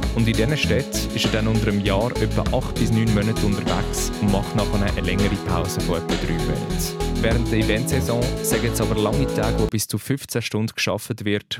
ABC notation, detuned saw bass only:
X:1
M:4/4
L:1/8
Q:1/4=99
K:A
V:1 name="Detuned saw bass" clef=bass
A,,, A,,, E,, A,,, A,,, A,,, A,,, A,,, | E,,, E,,, B,,, E,,, E,,, E,,, E,,, E,,, | E,,, E,,, B,,, E,,, E,,, E,,, E,,, E,,, | A,,, A,,, E,, A,,, A,,, A,,, A,,, A,,, |]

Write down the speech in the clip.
Und in diesen Städten ist er dann unter einem Jahr etwa acht bis neun Monate unterwegs und macht nachher eine längere Pause von etwa drei Monaten. Während der Eventsaison sagen es aber lange Tage, wo bis zu 15 Stunden geschafft wird